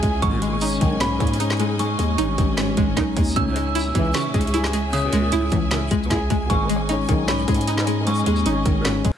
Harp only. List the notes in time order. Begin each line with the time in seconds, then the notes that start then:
Already playing: C#4 E4 G#4
0.23 G#3
0.62 C#4
1.00 C#4
1.40 D#4
1.79 G#3
2.18 C#4
2.59 C#4
2.97 D#4
3.36 C#4
3.76 E4
4.15 E4
4.54 G#4
4.92 C#4
5.32 E4
5.71 E4
6.10 G#4
6.50 G#3
6.90 C#4
7.28 C#4
7.67 D#4
8.06 G#3
8.46 C#4
8.86 C#4